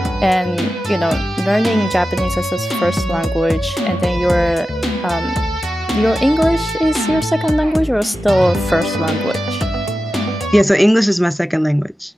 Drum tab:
HH |x-x-x-x-x-x-x-x-|x-x-x-x-x-x-x-x-|x-x-x-x-x-x-x-x-|x-x-x-x-x-x-x-x-|
SD |----o-------o---|----o-------o---|----o-------o---|----o-------o---|
T2 |----------------|----------------|----------------|--------------o-|
FT |----------------|----------------|----------------|---------------o|
BD |o-------o-------|o-----o-o-o---o-|o-------o-------|o-------o-o-----|

HH |x-x-x-x-x-x-x-x-|
SD |----o-------o---|
T2 |----------------|
FT |----------------|
BD |o-------o-------|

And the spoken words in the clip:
and you know learning Japanese as a first language, and then your um, your English is your second language or still first language? Yeah, so English is my second language.